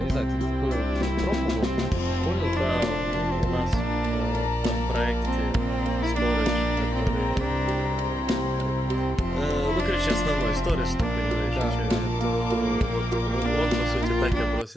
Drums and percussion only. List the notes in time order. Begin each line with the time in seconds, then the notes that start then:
0.10 kick, closed hi-hat
0.41 closed hi-hat
0.71 closed hi-hat
1.02 snare
1.17 snare
1.32 snare
1.48 snare
1.63 snare
1.78 snare
1.92 kick, crash
2.23 ride
2.53 ride
2.82 snare, ride
3.13 ride
3.43 kick, ride
3.73 kick, ride
4.04 ride
4.35 ride
4.64 snare, ride
4.95 ride
5.25 ride
5.54 kick, ride
5.86 ride
6.16 ride
6.46 snare, ride
6.77 ride
7.07 kick, ride
7.37 kick, ride
7.68 ride
7.99 ride
8.29 snare, ride
8.60 ride
8.90 ride
9.19 kick, ride
9.50 ride
9.79 ride
10.10 snare, ride
10.41 ride
10.70 kick, ride
11.00 kick, ride
11.31 ride
11.61 ride
11.90 snare, ride
12.21 ride
12.50 ride
12.81 kick, ride
13.12 ride
13.42 ride
13.71 snare, ride
14.02 ride
14.32 kick, ride